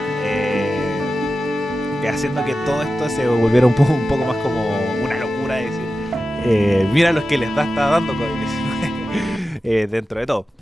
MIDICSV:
0, 0, Header, 1, 4, 480
1, 0, Start_track
1, 0, Key_signature, 1, "major"
1, 0, Tempo, 927357
1, 1238, Time_signature, 4, 2, 24, 8
1, 2683, Tempo, 972447
1, 4746, End_track
2, 0, Start_track
2, 0, Title_t, "Violin"
2, 0, Program_c, 0, 40
2, 0, Note_on_c, 0, 69, 72
2, 1218, Note_off_c, 0, 69, 0
2, 1233, Note_on_c, 0, 69, 70
2, 3164, Note_on_c, 0, 64, 59
2, 3172, Note_off_c, 0, 69, 0
2, 4746, Note_off_c, 0, 64, 0
2, 4746, End_track
3, 0, Start_track
3, 0, Title_t, "Cello"
3, 0, Program_c, 1, 42
3, 0, Note_on_c, 1, 59, 84
3, 271, Note_on_c, 1, 64, 86
3, 278, Note_off_c, 1, 59, 0
3, 518, Note_on_c, 1, 62, 69
3, 525, Note_off_c, 1, 64, 0
3, 1230, Note_off_c, 1, 62, 0
3, 1233, Note_on_c, 1, 66, 95
3, 1472, Note_on_c, 1, 64, 74
3, 1479, Note_off_c, 1, 66, 0
3, 1709, Note_on_c, 1, 62, 68
3, 1717, Note_off_c, 1, 64, 0
3, 1952, Note_on_c, 1, 60, 66
3, 1960, Note_off_c, 1, 62, 0
3, 2186, Note_on_c, 1, 64, 70
3, 2194, Note_off_c, 1, 60, 0
3, 2431, Note_off_c, 1, 64, 0
3, 2435, Note_on_c, 1, 62, 65
3, 2681, Note_on_c, 1, 60, 65
3, 2688, Note_off_c, 1, 62, 0
3, 2911, Note_on_c, 1, 59, 57
3, 2919, Note_off_c, 1, 60, 0
3, 3153, Note_off_c, 1, 59, 0
3, 3156, Note_on_c, 1, 57, 61
3, 3584, Note_off_c, 1, 57, 0
3, 3639, Note_on_c, 1, 57, 66
3, 4102, Note_off_c, 1, 57, 0
3, 4116, Note_on_c, 1, 60, 76
3, 4603, Note_on_c, 1, 62, 59
3, 4610, Note_off_c, 1, 60, 0
3, 4746, Note_off_c, 1, 62, 0
3, 4746, End_track
4, 0, Start_track
4, 0, Title_t, "Felt piano"
4, 0, Program_c, 2, 0
4, 0, Control_c, 2, 64, 127
4, 0, Note_on_c, 2, 43, 70
4, 0, Note_on_c, 2, 50, 54
4, 0, Note_on_c, 2, 59, 53
4, 0, Note_on_c, 2, 62, 52
4, 0, Note_on_c, 2, 69, 59
4, 0, Note_on_c, 2, 74, 107
4, 0, Note_on_c, 2, 79, 90
4, 37, Note_off_c, 2, 50, 0
4, 37, Note_on_c, 2, 50, 51
4, 113, Note_off_c, 2, 59, 0
4, 158, Note_on_c, 2, 59, 54
4, 230, Note_off_c, 2, 50, 0
4, 260, Note_off_c, 2, 43, 0
4, 278, Note_on_c, 2, 43, 68
4, 350, Note_off_c, 2, 59, 0
4, 399, Note_on_c, 2, 50, 49
4, 513, Note_on_c, 2, 59, 54
4, 591, Note_off_c, 2, 50, 0
4, 631, Note_off_c, 2, 62, 0
4, 631, Note_on_c, 2, 62, 51
4, 707, Note_off_c, 2, 59, 0
4, 751, Note_off_c, 2, 69, 0
4, 751, Note_on_c, 2, 69, 60
4, 826, Note_off_c, 2, 62, 0
4, 871, Note_on_c, 2, 59, 55
4, 946, Note_off_c, 2, 69, 0
4, 975, Note_off_c, 2, 79, 0
4, 991, Note_on_c, 2, 50, 52
4, 1066, Note_off_c, 2, 59, 0
4, 1110, Note_on_c, 2, 59, 51
4, 1187, Note_off_c, 2, 50, 0
4, 1216, Note_off_c, 2, 43, 0
4, 1229, Note_on_c, 2, 78, 115
4, 1231, Note_on_c, 2, 45, 65
4, 1234, Note_off_c, 2, 59, 0
4, 1247, Control_c, 2, 64, 0
4, 1252, Note_off_c, 2, 74, 0
4, 1343, Control_c, 2, 64, 127
4, 1352, Note_on_c, 2, 52, 49
4, 1470, Note_on_c, 2, 57, 56
4, 1545, Note_off_c, 2, 52, 0
4, 1588, Note_on_c, 2, 60, 47
4, 1663, Note_off_c, 2, 57, 0
4, 1707, Note_on_c, 2, 69, 58
4, 1782, Note_off_c, 2, 60, 0
4, 1825, Note_on_c, 2, 57, 51
4, 1902, Note_off_c, 2, 69, 0
4, 1945, Note_on_c, 2, 52, 49
4, 2021, Note_off_c, 2, 57, 0
4, 2061, Note_on_c, 2, 57, 46
4, 2142, Note_off_c, 2, 52, 0
4, 2169, Note_off_c, 2, 78, 0
4, 2170, Note_off_c, 2, 45, 0
4, 2181, Note_on_c, 2, 45, 62
4, 2182, Note_on_c, 2, 76, 76
4, 2261, Note_off_c, 2, 57, 0
4, 2310, Note_on_c, 2, 52, 42
4, 2431, Note_on_c, 2, 57, 48
4, 2508, Note_off_c, 2, 52, 0
4, 2552, Note_on_c, 2, 60, 46
4, 2631, Note_off_c, 2, 57, 0
4, 2674, Note_on_c, 2, 69, 51
4, 2751, Note_off_c, 2, 60, 0
4, 2796, Note_on_c, 2, 57, 43
4, 2869, Note_off_c, 2, 69, 0
4, 2914, Note_on_c, 2, 52, 46
4, 2990, Note_off_c, 2, 57, 0
4, 3037, Note_on_c, 2, 57, 40
4, 3109, Note_off_c, 2, 52, 0
4, 3136, Note_off_c, 2, 45, 0
4, 3136, Note_off_c, 2, 76, 0
4, 3148, Note_on_c, 2, 76, 86
4, 3155, Note_on_c, 2, 38, 56
4, 3159, Note_off_c, 2, 57, 0
4, 3171, Control_c, 2, 64, 0
4, 3262, Control_c, 2, 64, 127
4, 3275, Note_on_c, 2, 45, 42
4, 3397, Note_on_c, 2, 57, 46
4, 3471, Note_off_c, 2, 45, 0
4, 3513, Note_on_c, 2, 64, 40
4, 3593, Note_off_c, 2, 57, 0
4, 3617, Note_off_c, 2, 76, 0
4, 3638, Note_on_c, 2, 69, 48
4, 3649, Note_on_c, 2, 74, 51
4, 3711, Note_off_c, 2, 64, 0
4, 3759, Note_on_c, 2, 57, 41
4, 3833, Note_off_c, 2, 69, 0
4, 3881, Note_on_c, 2, 45, 45
4, 3953, Note_off_c, 2, 57, 0
4, 4000, Note_on_c, 2, 57, 45
4, 4074, Note_off_c, 2, 45, 0
4, 4101, Note_off_c, 2, 38, 0
4, 4120, Note_on_c, 2, 38, 51
4, 4194, Note_off_c, 2, 57, 0
4, 4241, Note_on_c, 2, 45, 39
4, 4364, Note_on_c, 2, 57, 43
4, 4435, Note_off_c, 2, 45, 0
4, 4485, Note_on_c, 2, 64, 42
4, 4556, Note_off_c, 2, 57, 0
4, 4608, Note_on_c, 2, 69, 51
4, 4676, Note_off_c, 2, 64, 0
4, 4728, Note_on_c, 2, 57, 41
4, 4746, Note_off_c, 2, 38, 0
4, 4746, Note_off_c, 2, 57, 0
4, 4746, Note_off_c, 2, 69, 0
4, 4746, Note_off_c, 2, 74, 0
4, 4746, End_track
0, 0, End_of_file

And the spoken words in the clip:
eh, que haciendo que todo esto se volviera un, po- un poco más como una locura de decir, eh, mira los que les da, está dando COVID-19 eh, dentro de todo.